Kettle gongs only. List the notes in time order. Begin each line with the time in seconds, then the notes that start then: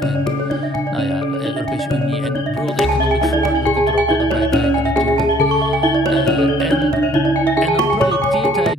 Already playing: C#4
0.02 C#3
0.50 D4
0.99 C#4
1.45 D4
1.90 C#3
2.35 D4
2.78 G#4
2.83 C#2
3.21 D4
4.08 D4
4.52 C#4
4.96 D4
5.40 C#3
5.83 D4
6.27 C#4
6.70 D4
7.14 C#3
7.57 D4
8.00 C#5
8.44 D4